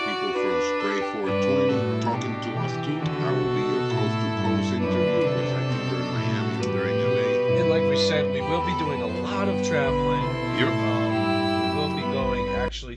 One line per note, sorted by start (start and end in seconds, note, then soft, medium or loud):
0.00 0.37 F#4 loud
0.00 0.33 D5 medium
0.34 1.24 D4 loud
0.34 0.81 B4 medium
0.80 1.00 A4 medium
1.01 1.09 G4 medium
1.24 1.70 G2 medium
1.24 1.70 D4 medium
1.24 1.70 B4 medium
1.68 2.15 A2 medium
1.68 1.92 F#4 medium
1.68 2.14 A4 medium
1.91 2.12 E4 medium
2.13 2.57 B2 medium
2.13 2.58 D4 medium
2.13 3.01 G4 medium
2.57 3.04 E3 medium
2.57 3.01 G4 medium
3.02 3.26 D3 medium
3.02 3.93 F#4 medium
3.02 4.77 A4 medium
3.25 3.46 C3 medium
3.47 3.93 B2 medium
3.91 4.35 A2 medium
3.91 4.80 E4 medium
4.36 4.80 G2 medium
4.80 5.02 F#2 medium
4.80 5.71 D4 medium
4.80 5.27 B4 medium
5.03 5.27 D3 medium
5.25 5.72 C3 medium
5.25 6.62 A4 medium
5.70 6.17 B2 medium
5.70 5.94 C4 medium
5.92 6.14 D4 medium
6.15 6.61 A2 medium
6.15 6.37 E4 medium
6.38 6.59 F#4 medium
6.60 6.81 G2 medium
6.60 7.50 G4 medium
6.60 8.39 B4 medium
6.82 7.03 A2 medium
7.04 7.50 B2 medium
7.48 8.38 G2 medium
7.48 7.95 E4 medium
7.94 8.16 D4 medium
8.16 8.24 C4 medium
8.39 8.86 E2 medium
8.39 10.22 B3 medium
8.39 8.61 G4 medium
8.39 8.87 B5 medium
8.63 8.87 A4 medium
8.85 9.30 F#2 medium
8.85 9.07 B4 medium
8.85 9.30 A5 medium
9.08 9.16 C5 medium
9.31 9.75 G2 medium
9.31 10.19 B4 medium
9.31 9.77 G5 medium
9.75 10.22 D3 medium
9.75 10.20 B5 medium
10.20 10.42 C3 medium
10.20 12.01 E4 medium
10.20 11.10 A4 medium
10.20 11.10 C6 medium
10.43 10.67 B2 medium
10.65 11.13 A2 medium
11.11 11.56 G2 medium
11.11 12.00 G4 medium
11.11 12.03 E6 medium
11.57 12.01 F#2 medium
12.02 12.68 G2 medium
12.02 12.46 B3 medium
12.02 12.68 B4 medium
12.02 12.68 B5 medium
12.47 12.55 C4 medium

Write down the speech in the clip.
people from Spray 420 talking to us too. That will be a coast to coast interview because I think they're in Miami or they're in LA. And like we said, we will be doing a lot of traveling. Yep. Um, we will be going actually